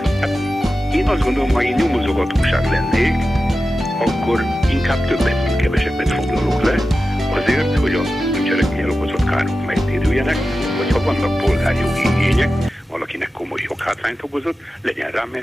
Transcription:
Already playing: clean electric guitar G3 B3 D4 G4
0.05 upright bass G1, steel-string acoustic guitar G2 D3 G3 B3 D4 G4, lead electric guitar D5, kick, closed hi-hat
0.35 steel-string acoustic guitar G3 B3 D4 G4, lead electric guitar G5, closed hi-hat
0.62 upright bass G1, steel-string acoustic guitar G2 D3, lead electric guitar F#5, snare, closed hi-hat
0.66 steel-string acoustic guitar G3 B3 D4 G4
0.92 clean electric guitar B3, lead electric guitar F#5, closed hi-hat
1.07 kick
1.20 steel-string acoustic guitar G3 B3 D4 G4, kick, closed hi-hat
1.49 steel-string acoustic guitar G3 B3 D4 G4, kick, closed hi-hat
1.77 upright bass D2, steel-string acoustic guitar G2 D3 G3 B3 D4 G4, snare, closed hi-hat
2.05 steel-string acoustic guitar G3 B3 D4 G4, closed hi-hat
2.34 upright bass E1, steel-string acoustic guitar E2 B2 E3 G3 B3 E4, kick, closed hi-hat
2.39 lead electric guitar E5
2.63 steel-string acoustic guitar E3 G3 B3 E4, clean electric guitar G4, lead electric guitar A5, closed hi-hat
2.91 upright bass E1, steel-string acoustic guitar E2 B2 E3 G3 B3 E4, snare, closed hi-hat
2.97 lead electric guitar G5
3.21 clean electric guitar G3, lead electric guitar G5, closed hi-hat
3.35 kick
3.49 steel-string acoustic guitar E3 G3 B3 E4, kick, closed hi-hat
3.54 lead electric guitar E5
3.78 steel-string acoustic guitar E3 G3 B3 E4, lead electric guitar A5, closed hi-hat
4.06 upright bass D2, steel-string acoustic guitar E2 B2 E3 G3 B3 E4, lead electric guitar G5, snare, closed hi-hat
4.33 steel-string acoustic guitar E3 G3 B3 E4, clean electric guitar G4, closed hi-hat
4.37 lead electric guitar G5
4.49 snare
4.63 upright bass F1, steel-string acoustic guitar F2 C3 F3 A3 C4 F4, lead electric guitar C5, kick, closed hi-hat
4.89 steel-string acoustic guitar F3 A3 C4 F4, lead electric guitar E5, closed hi-hat
5.17 upright bass C2, steel-string acoustic guitar F2 C3 F3 A3 C4 F4, lead electric guitar D5, snare, closed hi-hat
5.47 clean electric guitar A3, lead electric guitar E5, closed hi-hat
5.63 kick
5.76 upright bass D2, steel-string acoustic guitar D3 A3 D4 F#4, lead electric guitar F#5, kick, closed hi-hat
6.04 upright bass C2, steel-string acoustic guitar A3 D4 F#4, kick, closed hi-hat
6.33 upright bass B1, steel-string acoustic guitar D3 A3 D4 F#4, snare
6.49 snare
6.62 upright bass A1, steel-string acoustic guitar A3 D4 F#4, snare
6.77 snare
6.90 upright bass G1, steel-string acoustic guitar G2 D3 G3 B3 D4 G4, lead electric guitar G5, kick, crash
7.19 steel-string acoustic guitar G3 B3 D4 G4, lead electric guitar E5, closed hi-hat
7.35 lead electric guitar D5
7.46 upright bass G1, steel-string acoustic guitar G2 D3 G3 B3 D4 G4, lead electric guitar E5, snare, closed hi-hat
7.61 lead electric guitar B4
7.75 clean electric guitar B3, lead electric guitar A4, kick, closed hi-hat
7.90 lead electric guitar G4
8.04 steel-string acoustic guitar G3 B3 D4 G4, lead electric guitar A4, closed hi-hat
8.20 lead electric guitar E4, snare
8.33 steel-string acoustic guitar G3 B3 D4 G4, lead electric guitar D4, snare, closed hi-hat
8.61 upright bass D2, steel-string acoustic guitar G2 D3 G3 B3 D4 G4, kick, snare, closed hi-hat
8.89 steel-string acoustic guitar G3 B3 D4 G4, closed hi-hat
9.19 upright bass G1, steel-string acoustic guitar G2 D3 G3 B3 D4 G4, kick, closed hi-hat
9.47 steel-string acoustic guitar G3 B3 D4 G4, closed hi-hat
9.74 upright bass G1, steel-string acoustic guitar G2 D3 G3 B3 D4 G4, snare, closed hi-hat
10.05 clean electric guitar B3, kick, closed hi-hat
10.31 steel-string acoustic guitar G3 B3 D4 G4, lead electric guitar F4, closed hi-hat
10.36 lead electric guitar D5
10.49 snare
10.60 steel-string acoustic guitar G3 B3 D4 G4, lead electric guitar D4, closed hi-hat
10.65 lead electric guitar A#4
10.90 upright bass F#1, steel-string acoustic guitar G2 D3 G3 B3 D4 G4, lead electric guitar D5, kick, snare, closed hi-hat
11.19 steel-string acoustic guitar G3 B3 D4 G4, closed hi-hat
11.47 upright bass E1, steel-string acoustic guitar E2 B2 E3 G3 B3 E4, kick, closed hi-hat
11.76 steel-string acoustic guitar G3 B3 E4, clean electric guitar G4, closed hi-hat
11.80 steel-string acoustic guitar E3
12.04 upright bass E1, steel-string acoustic guitar E2 B2 E3 G3 B3 E4, snare, closed hi-hat
12.32 clean electric guitar G3, kick, closed hi-hat
12.60 steel-string acoustic guitar E3 G3 B3 E4, closed hi-hat

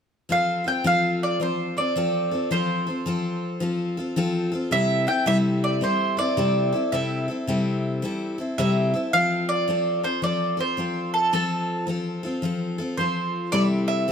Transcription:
0.29 steel-string acoustic guitar F3 C4 F4 A4, mandolin F5
0.64 steel-string acoustic guitar C4 F4 A4, mandolin G5
0.84 steel-string acoustic guitar F3 C4 F4 A4, mandolin F5
1.23 mandolin D5
1.40 steel-string acoustic guitar F3 C4 F4 A4, mandolin C5
1.77 steel-string acoustic guitar C4 F4 A4, mandolin D5
1.96 steel-string acoustic guitar F3 C4 F4 A4
2.31 steel-string acoustic guitar C4 F4 A4
2.51 steel-string acoustic guitar F3 C4 F4 A4, mandolin C5
2.87 steel-string acoustic guitar C4 F4 A4
3.06 steel-string acoustic guitar F3 C4 F4 A4
3.60 steel-string acoustic guitar F3 C4 F4 A4
3.97 steel-string acoustic guitar C4 F4 A4
4.16 steel-string acoustic guitar F3 C4 F4 A4
4.52 steel-string acoustic guitar C4 F4 A4
4.71 steel-string acoustic guitar C3 G3 C4 E4 A4, mandolin E5
5.07 steel-string acoustic guitar C4 E4 A4, mandolin G5
5.26 steel-string acoustic guitar C3 G3 C4 E4 A4, mandolin E5
5.64 mandolin D5
5.81 steel-string acoustic guitar G3 C4 E4 A4, mandolin C5
6.17 steel-string acoustic guitar C4 E4 A4, mandolin D5
6.37 steel-string acoustic guitar C3 G3 C4 E4 A4
6.72 steel-string acoustic guitar C4 E4 A4
6.92 steel-string acoustic guitar C3 G3 C4 E4 A4, mandolin E5
7.28 steel-string acoustic guitar C4 E4 A4
7.47 steel-string acoustic guitar C3 G3 C4 E4 A4
8.02 steel-string acoustic guitar G3 C4 E4 A4
8.38 steel-string acoustic guitar C4 E4 A4
8.58 steel-string acoustic guitar C3 G3 C4 E4 A4, mandolin E5
8.94 steel-string acoustic guitar C4 E4 A4
9.13 steel-string acoustic guitar F3 C4 F4 A4, mandolin F5
9.49 mandolin D5
9.68 steel-string acoustic guitar F3 C4 F4 A4
10.03 steel-string acoustic guitar C4 F4 A4, mandolin C5
10.22 steel-string acoustic guitar F3 C4 F4 A4, mandolin D5
10.57 steel-string acoustic guitar C4 F4 A4, mandolin C5
10.77 steel-string acoustic guitar F3 C4 F4 A4
11.14 mandolin A4
11.33 steel-string acoustic guitar F3 C4 F4 A4, mandolin A4
11.87 steel-string acoustic guitar F3 C4 F4 A4
12.23 steel-string acoustic guitar C4 F4 A4
12.42 steel-string acoustic guitar F3 C4 F4 A4
12.78 steel-string acoustic guitar C4 F4 A4
12.97 steel-string acoustic guitar F3 C4 F4 A4, mandolin C5
13.52 steel-string acoustic guitar C3 G3 C4 E4 A4, mandolin D5
13.88 mandolin E5
14.08 steel-string acoustic guitar G3

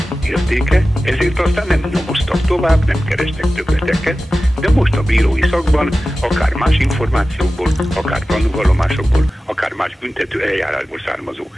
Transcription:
Already playing: upright bass D#2
0.12 clean electric guitar C#3
0.22 upright bass D#2, closed hi-hat
0.36 upright bass A#1, clean electric guitar F3, snare, closed hi-hat
0.47 kick, closed hi-hat
0.61 clean electric guitar C#3, closed hi-hat
0.71 upright bass G#1, clean electric guitar D#3, kick, closed hi-hat
0.85 kick
0.96 clean electric guitar C#3, closed hi-hat
1.09 upright bass B1, closed hi-hat
1.20 clean electric guitar D#3, closed hi-hat
1.34 upright bass C#2, closed hi-hat
1.45 clean electric guitar F3, kick, open hi-hat
1.70 upright bass D#2, clean electric guitar D#3, kick, closed hi-hat
1.84 clean electric guitar F3
1.95 upright bass D#2, snare, closed hi-hat
2.09 clean electric guitar C#3, closed hi-hat
2.20 upright bass D#2, closed hi-hat
2.33 upright bass A#1, clean electric guitar F3, snare, closed hi-hat
2.44 kick, closed hi-hat
2.59 clean electric guitar C#3
2.69 upright bass G#1, clean electric guitar D#3, kick, snare, closed hi-hat
2.83 kick
2.94 clean electric guitar C#3, snare, closed hi-hat
3.08 upright bass B1
3.18 clean electric guitar D#3, closed hi-hat
3.33 upright bass C#2, closed hi-hat
3.43 clean electric guitar F3, kick, open hi-hat
3.58 closed hi-hat
3.69 upright bass D#2, clean electric guitar D#3, kick, closed hi-hat
3.82 clean electric guitar F3
3.93 upright bass D#2, snare, closed hi-hat
4.07 clean electric guitar C#3
4.19 upright bass D#2, closed hi-hat
4.32 upright bass D#2, clean electric guitar F3, snare, closed hi-hat
4.43 kick, closed hi-hat
4.57 clean electric guitar C#3, closed hi-hat
4.68 upright bass G#1, clean electric guitar D#3, kick, closed hi-hat
4.82 kick
4.93 clean electric guitar C#3, closed hi-hat
5.06 upright bass B1, closed hi-hat
5.18 clean electric guitar D#3, snare, closed hi-hat
5.32 upright bass C#2, closed hi-hat
5.42 clean electric guitar F3, kick, open hi-hat
5.67 upright bass D#2, clean electric guitar D#3, kick, closed hi-hat
5.81 clean electric guitar F3
5.92 upright bass D#2, snare, closed hi-hat
6.06 clean electric guitar C#3, snare, closed hi-hat
6.16 upright bass D#2, closed hi-hat
6.31 upright bass D#2, clean electric guitar F3, snare, closed hi-hat
6.42 kick, closed hi-hat
6.55 clean electric guitar C#3
6.66 upright bass G#1, clean electric guitar D#3, kick, snare, closed hi-hat
6.80 kick
6.90 clean electric guitar C#3, closed hi-hat
7.06 upright bass B1
7.15 clean electric guitar D#3, closed hi-hat
7.30 upright bass C#2, closed hi-hat
7.41 clean electric guitar F3, kick, snare, open hi-hat
7.55 closed hi-hat
7.66 upright bass D#2, clean electric guitar D#3, kick, snare, closed hi-hat
7.80 clean electric guitar F3
7.91 upright bass D#2, snare, closed hi-hat
8.05 clean electric guitar C#3
8.15 upright bass D#2, closed hi-hat
8.29 upright bass D#2, clean electric guitar F3, snare, closed hi-hat
8.40 kick, closed hi-hat
8.54 clean electric guitar C#3, closed hi-hat
8.65 upright bass G#1, muted clean electric guitar stroke, kick, closed hi-hat
8.79 kick
8.90 clean electric guitar C#3, closed hi-hat
9.04 upright bass B1, closed hi-hat
9.14 clean electric guitar D#3, closed hi-hat

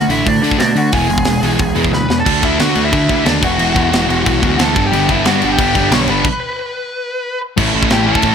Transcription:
0.08 picked electric bass A1, distorted electric guitar D3 A3 D4, lead electric guitar E4 E5, open hi-hat
0.26 picked electric bass A2, distorted electric guitar D3 A3, lead electric guitar D4 D5, kick, open hi-hat
0.42 picked electric bass D3, distorted electric guitar D3 A3 D4, open hi-hat
0.51 kick
0.58 picked electric bass B2, distorted electric guitar D3 A3, lead electric guitar D4 D5, snare, open hi-hat
0.76 picked electric bass D3, distorted electric guitar D3 A3, lead electric guitar F#4 F#5, open hi-hat
0.92 picked electric bass E1, distorted electric guitar E2 B2 E3 G#3 B3, lead electric guitar G#4 G#5, kick, open hi-hat
1.10 picked electric bass E1, distorted electric guitar E2 B2 E3 G#3, open hi-hat
1.18 kick
1.25 picked electric bass E1, distorted electric guitar E2 B2 E3 G#3, snare, open hi-hat
1.42 picked electric bass B1, distorted electric guitar E2 B2 E3 G#3 B3, open hi-hat
1.59 picked electric bass B1, distorted electric guitar E2 B2 E3 G#3, kick, open hi-hat
1.75 distorted electric guitar E2 B2 E3 G#3 B3, picked electric bass E2, open hi-hat
1.84 kick
1.91 picked electric bass D2, distorted electric guitar E2 B2 E3 G#3, lead electric guitar B4 B5, snare
2.08 picked electric bass E2, distorted electric guitar E2 B2 E3 G#3, snare
2.20 lead electric guitar A4 A5
2.25 picked electric bass D2, distorted electric guitar D3 A3 D4 F#4, kick, crash
2.42 distorted electric guitar D3 A3 D4 F#4, lead electric guitar E5, kick, crash
2.46 lead electric guitar E4
2.59 picked electric bass D3, distorted electric guitar D3 A3 D4 F#4, lead electric guitar F#4 F#5, snare, crash
2.75 picked electric bass D2, distorted electric guitar D3 A3 D4 F#4, crash
2.84 lead electric guitar E4 E5
2.92 picked electric bass D2, distorted electric guitar D3 A3 D4 F#4, kick, crash
3.08 distorted electric guitar D3 A3 D4 F#4, kick, crash
3.25 picked electric bass D#2, distorted electric guitar D3 A3 D4 F#4, lead electric guitar D4 D5, snare, crash
3.41 picked electric bass E1, distorted electric guitar E2 B2 E3 G#3 B3 E4, lead electric guitar F#4 F#5, kick, crash
3.58 picked electric bass E1, distorted electric guitar E2 B2 E3 G#3 B3 E4, crash
3.75 distorted electric guitar E2 B2 E3 G#3 B3 E4, picked electric bass E2, kick, crash
3.91 picked electric bass E1, distorted electric guitar E2 B2 E3 G#3 B3 E4, snare, crash
4.07 picked electric bass E1, distorted electric guitar E2 B2 E3 G#3 B3 E4, crash
4.24 picked electric bass B1, distorted electric guitar E2 B2 E3 G#3 B3 E4, kick, crash
4.40 picked electric bass D2, distorted electric guitar E2 B2 E3 G#3 B3 E4, kick, crash
4.58 picked electric bass D2, distorted electric guitar E2 B2 E3 G#3 B3 E4, lead electric guitar A4 A5, snare, crash
4.74 picked electric bass G1, distorted electric guitar G2 D3 G3 B3 D4, kick, crash
4.86 lead electric guitar G4 G5
4.92 picked electric bass G1, distorted electric guitar G2 D3 G3 B3 D4, crash
5.09 distorted electric guitar G2 D3 G3 B3 D4, lead electric guitar E4 E5, kick, crash
5.25 picked electric bass G2, distorted electric guitar G2 D3 G3 B3 D4, lead electric guitar F#4 F#5, snare, crash
5.42 picked electric bass G1, distorted electric guitar G2 D3 G3 B3 D4, crash
5.52 lead electric guitar G4 G5
5.59 picked electric bass G1, distorted electric guitar G2 D3 G3 B3 D4, kick, crash
5.75 distorted electric guitar G2 D3 G3 B3 D4, kick, crash
5.91 picked electric bass B1, distorted electric guitar G2 D3 G3 B3 D4, lead electric guitar C#5 C#6, snare, crash
6.07 picked electric bass G1, distorted electric guitar G2 D3 G3 B3 D4, lead electric guitar B4 B5, crash
6.25 kick, crash
7.57 picked electric bass A1, distorted electric guitar A2 E3 A3 C#4 E4 A4, kick, crash
7.74 picked electric bass A1, distorted electric guitar A2 E3 A3 C#4 E4 A4
7.83 kick
7.90 picked electric bass A1, distorted electric guitar A2 E3 A3 C#4 E4 A4, lead electric guitar G4 G5, snare, crash
8.06 distorted electric guitar A2 E3 A3 C#4 E4 A4, lead electric guitar A4 A5
8.15 kick
8.22 picked electric bass A2, distorted electric guitar A2 E3 A3 C#4 E4 A4, kick, crash

